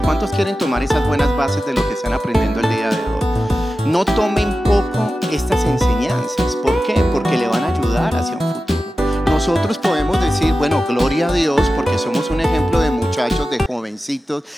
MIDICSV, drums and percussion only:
0, 0, Header, 1, 2, 480
1, 0, Start_track
1, 0, Tempo, 576923
1, 32, Time_signature, 4, 2, 24, 8
1, 11365, End_track
2, 0, Start_track
2, 0, Title_t, "Drums"
2, 31, Note_on_c, 9, 36, 107
2, 31, Note_on_c, 9, 42, 61
2, 114, Note_off_c, 9, 36, 0
2, 114, Note_off_c, 9, 42, 0
2, 270, Note_on_c, 9, 42, 61
2, 353, Note_off_c, 9, 42, 0
2, 391, Note_on_c, 9, 42, 49
2, 475, Note_off_c, 9, 42, 0
2, 509, Note_on_c, 9, 38, 99
2, 510, Note_on_c, 9, 42, 71
2, 592, Note_off_c, 9, 38, 0
2, 593, Note_off_c, 9, 42, 0
2, 752, Note_on_c, 9, 42, 77
2, 754, Note_on_c, 9, 36, 87
2, 835, Note_off_c, 9, 42, 0
2, 837, Note_off_c, 9, 36, 0
2, 871, Note_on_c, 9, 42, 46
2, 955, Note_off_c, 9, 42, 0
2, 991, Note_on_c, 9, 42, 72
2, 993, Note_on_c, 9, 36, 88
2, 1074, Note_off_c, 9, 42, 0
2, 1076, Note_off_c, 9, 36, 0
2, 1232, Note_on_c, 9, 42, 72
2, 1315, Note_off_c, 9, 42, 0
2, 1352, Note_on_c, 9, 42, 50
2, 1436, Note_off_c, 9, 42, 0
2, 1469, Note_on_c, 9, 42, 70
2, 1473, Note_on_c, 9, 38, 107
2, 1552, Note_off_c, 9, 42, 0
2, 1556, Note_off_c, 9, 38, 0
2, 1712, Note_on_c, 9, 42, 78
2, 1795, Note_off_c, 9, 42, 0
2, 1832, Note_on_c, 9, 42, 54
2, 1916, Note_off_c, 9, 42, 0
2, 1951, Note_on_c, 9, 36, 108
2, 1951, Note_on_c, 9, 42, 62
2, 2034, Note_off_c, 9, 36, 0
2, 2035, Note_off_c, 9, 42, 0
2, 2190, Note_on_c, 9, 42, 64
2, 2273, Note_off_c, 9, 42, 0
2, 2311, Note_on_c, 9, 42, 47
2, 2395, Note_off_c, 9, 42, 0
2, 2429, Note_on_c, 9, 38, 99
2, 2430, Note_on_c, 9, 42, 68
2, 2512, Note_off_c, 9, 38, 0
2, 2514, Note_off_c, 9, 42, 0
2, 2671, Note_on_c, 9, 42, 80
2, 2674, Note_on_c, 9, 36, 90
2, 2754, Note_off_c, 9, 42, 0
2, 2757, Note_off_c, 9, 36, 0
2, 2791, Note_on_c, 9, 42, 45
2, 2874, Note_off_c, 9, 42, 0
2, 2911, Note_on_c, 9, 42, 69
2, 2913, Note_on_c, 9, 36, 84
2, 2994, Note_off_c, 9, 42, 0
2, 2996, Note_off_c, 9, 36, 0
2, 3152, Note_on_c, 9, 42, 72
2, 3235, Note_off_c, 9, 42, 0
2, 3273, Note_on_c, 9, 42, 53
2, 3356, Note_off_c, 9, 42, 0
2, 3390, Note_on_c, 9, 42, 71
2, 3393, Note_on_c, 9, 38, 108
2, 3473, Note_off_c, 9, 42, 0
2, 3477, Note_off_c, 9, 38, 0
2, 3632, Note_on_c, 9, 36, 90
2, 3632, Note_on_c, 9, 42, 80
2, 3715, Note_off_c, 9, 42, 0
2, 3716, Note_off_c, 9, 36, 0
2, 3753, Note_on_c, 9, 42, 53
2, 3836, Note_off_c, 9, 42, 0
2, 3872, Note_on_c, 9, 36, 105
2, 3872, Note_on_c, 9, 42, 63
2, 3955, Note_off_c, 9, 36, 0
2, 3955, Note_off_c, 9, 42, 0
2, 4110, Note_on_c, 9, 42, 61
2, 4193, Note_off_c, 9, 42, 0
2, 4232, Note_on_c, 9, 42, 47
2, 4315, Note_off_c, 9, 42, 0
2, 4349, Note_on_c, 9, 38, 100
2, 4351, Note_on_c, 9, 42, 68
2, 4433, Note_off_c, 9, 38, 0
2, 4434, Note_off_c, 9, 42, 0
2, 4592, Note_on_c, 9, 42, 79
2, 4594, Note_on_c, 9, 36, 89
2, 4675, Note_off_c, 9, 42, 0
2, 4678, Note_off_c, 9, 36, 0
2, 4712, Note_on_c, 9, 42, 45
2, 4795, Note_off_c, 9, 42, 0
2, 4831, Note_on_c, 9, 42, 73
2, 4834, Note_on_c, 9, 36, 88
2, 4915, Note_off_c, 9, 42, 0
2, 4917, Note_off_c, 9, 36, 0
2, 5072, Note_on_c, 9, 42, 72
2, 5155, Note_off_c, 9, 42, 0
2, 5193, Note_on_c, 9, 42, 52
2, 5276, Note_off_c, 9, 42, 0
2, 5310, Note_on_c, 9, 42, 70
2, 5314, Note_on_c, 9, 38, 108
2, 5393, Note_off_c, 9, 42, 0
2, 5397, Note_off_c, 9, 38, 0
2, 5553, Note_on_c, 9, 42, 79
2, 5636, Note_off_c, 9, 42, 0
2, 5674, Note_on_c, 9, 42, 53
2, 5757, Note_off_c, 9, 42, 0
2, 5792, Note_on_c, 9, 36, 106
2, 5793, Note_on_c, 9, 42, 63
2, 5875, Note_off_c, 9, 36, 0
2, 5876, Note_off_c, 9, 42, 0
2, 6031, Note_on_c, 9, 42, 63
2, 6114, Note_off_c, 9, 42, 0
2, 6152, Note_on_c, 9, 42, 50
2, 6236, Note_off_c, 9, 42, 0
2, 6269, Note_on_c, 9, 38, 99
2, 6271, Note_on_c, 9, 42, 69
2, 6353, Note_off_c, 9, 38, 0
2, 6354, Note_off_c, 9, 42, 0
2, 6512, Note_on_c, 9, 42, 83
2, 6514, Note_on_c, 9, 36, 93
2, 6596, Note_off_c, 9, 42, 0
2, 6598, Note_off_c, 9, 36, 0
2, 6632, Note_on_c, 9, 42, 46
2, 6716, Note_off_c, 9, 42, 0
2, 6752, Note_on_c, 9, 42, 73
2, 6835, Note_off_c, 9, 42, 0
2, 6992, Note_on_c, 9, 42, 74
2, 7076, Note_off_c, 9, 42, 0
2, 7113, Note_on_c, 9, 42, 52
2, 7197, Note_off_c, 9, 42, 0
2, 7229, Note_on_c, 9, 42, 74
2, 7233, Note_on_c, 9, 38, 108
2, 7313, Note_off_c, 9, 42, 0
2, 7316, Note_off_c, 9, 38, 0
2, 7473, Note_on_c, 9, 42, 81
2, 7556, Note_off_c, 9, 42, 0
2, 7593, Note_on_c, 9, 42, 54
2, 7677, Note_off_c, 9, 42, 0
2, 7712, Note_on_c, 9, 36, 111
2, 7712, Note_on_c, 9, 42, 61
2, 7795, Note_off_c, 9, 36, 0
2, 7795, Note_off_c, 9, 42, 0
2, 7951, Note_on_c, 9, 42, 64
2, 8034, Note_off_c, 9, 42, 0
2, 8072, Note_on_c, 9, 42, 49
2, 8155, Note_off_c, 9, 42, 0
2, 8190, Note_on_c, 9, 38, 99
2, 8191, Note_on_c, 9, 42, 68
2, 8273, Note_off_c, 9, 38, 0
2, 8274, Note_off_c, 9, 42, 0
2, 8432, Note_on_c, 9, 42, 82
2, 8434, Note_on_c, 9, 36, 90
2, 8515, Note_off_c, 9, 42, 0
2, 8518, Note_off_c, 9, 36, 0
2, 8553, Note_on_c, 9, 42, 45
2, 8636, Note_off_c, 9, 42, 0
2, 8672, Note_on_c, 9, 42, 72
2, 8674, Note_on_c, 9, 36, 87
2, 8755, Note_off_c, 9, 42, 0
2, 8757, Note_off_c, 9, 36, 0
2, 8913, Note_on_c, 9, 42, 73
2, 8996, Note_off_c, 9, 42, 0
2, 9034, Note_on_c, 9, 42, 53
2, 9117, Note_off_c, 9, 42, 0
2, 9150, Note_on_c, 9, 42, 74
2, 9154, Note_on_c, 9, 38, 108
2, 9233, Note_off_c, 9, 42, 0
2, 9237, Note_off_c, 9, 38, 0
2, 9393, Note_on_c, 9, 42, 78
2, 9476, Note_off_c, 9, 42, 0
2, 9514, Note_on_c, 9, 42, 52
2, 9597, Note_off_c, 9, 42, 0
2, 9632, Note_on_c, 9, 36, 109
2, 9632, Note_on_c, 9, 42, 63
2, 9715, Note_off_c, 9, 36, 0
2, 9715, Note_off_c, 9, 42, 0
2, 9871, Note_on_c, 9, 42, 64
2, 9954, Note_off_c, 9, 42, 0
2, 9992, Note_on_c, 9, 42, 48
2, 10075, Note_off_c, 9, 42, 0
2, 10109, Note_on_c, 9, 38, 100
2, 10110, Note_on_c, 9, 42, 70
2, 10192, Note_off_c, 9, 38, 0
2, 10193, Note_off_c, 9, 42, 0
2, 10352, Note_on_c, 9, 42, 78
2, 10354, Note_on_c, 9, 36, 89
2, 10435, Note_off_c, 9, 42, 0
2, 10437, Note_off_c, 9, 36, 0
2, 10472, Note_on_c, 9, 42, 44
2, 10556, Note_off_c, 9, 42, 0
2, 10591, Note_on_c, 9, 42, 68
2, 10594, Note_on_c, 9, 36, 91
2, 10675, Note_off_c, 9, 42, 0
2, 10677, Note_off_c, 9, 36, 0
2, 10833, Note_on_c, 9, 42, 74
2, 10916, Note_off_c, 9, 42, 0
2, 10953, Note_on_c, 9, 42, 52
2, 11037, Note_off_c, 9, 42, 0
2, 11070, Note_on_c, 9, 42, 72
2, 11074, Note_on_c, 9, 38, 108
2, 11153, Note_off_c, 9, 42, 0
2, 11157, Note_off_c, 9, 38, 0
2, 11312, Note_on_c, 9, 42, 76
2, 11313, Note_on_c, 9, 36, 91
2, 11365, Note_off_c, 9, 36, 0
2, 11365, Note_off_c, 9, 42, 0
2, 11365, End_track
0, 0, End_of_file